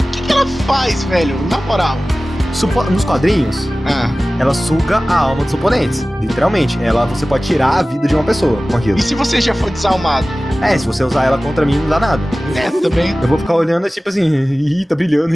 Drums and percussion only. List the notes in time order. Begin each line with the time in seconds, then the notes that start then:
0.00 kick, shaker
0.14 shaker
0.29 snare, ride, shaker
0.59 kick, crash, shaker
0.90 kick, shaker
1.06 shaker
1.21 ride
1.36 snare
1.51 snare, ride, shaker
1.80 ride, shaker
2.09 kick, ride, shaker
2.26 shaker
2.40 kick, ride, shaker
2.55 shaker
2.70 kick, shaker
2.87 shaker
3.00 kick, shaker
3.14 snare, shaker
3.29 kick, closed hi-hat
3.60 closed hi-hat
3.89 snare, closed hi-hat
4.20 kick, closed hi-hat
4.49 closed hi-hat
4.79 kick, closed hi-hat
5.09 snare, closed hi-hat
5.40 kick, closed hi-hat
5.70 kick, closed hi-hat
6.00 closed hi-hat
6.29 snare, closed hi-hat
6.60 closed hi-hat
6.90 kick, closed hi-hat
7.20 closed hi-hat
7.49 snare, closed hi-hat
7.80 closed hi-hat
8.09 kick, closed hi-hat
8.39 closed hi-hat
8.69 snare, closed hi-hat
8.99 kick, closed hi-hat
9.29 closed hi-hat
9.60 kick, closed hi-hat
9.90 snare, closed hi-hat
10.21 kick, snare, closed hi-hat
10.51 kick, closed hi-hat
10.81 closed hi-hat
11.11 snare, closed hi-hat
11.41 closed hi-hat
11.72 kick, closed hi-hat
12.02 closed hi-hat
12.32 snare, closed hi-hat
12.63 closed hi-hat
12.93 kick, closed hi-hat
13.22 closed hi-hat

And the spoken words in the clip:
O que, que ela faz, velho? Na moral. Supo- Nos quadrinhos, Ah, ela suga a alma dos oponentes. Literalmente. Ela, você pode tirar a vida de uma pessoa com aquilo. e se você já for desalmado? É, se você usar ela contra mim, não dá nada. É, também. Eu vou ficar olhando, tipo assim, ih, tá brilhando.